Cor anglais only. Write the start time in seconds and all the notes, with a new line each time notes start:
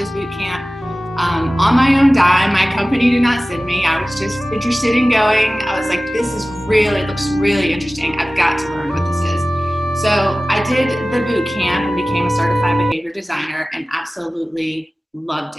Already playing: G4
0.81 F#4
1.48 E4
2.61 G4
3.52 D5
3.97 C5
4.41 D5
5.30 C5
6.19 A#4
6.87 G4
8.00 A#4
8.90 D5
10.72 C5
11.62 B4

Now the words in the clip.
his boot camp. Um, on my own dime. My company did not send me. I was just interested in going. I was like, this is really, it looks really interesting. I've got to learn what this is. So I did the boot camp and became a certified behavior designer and absolutely loved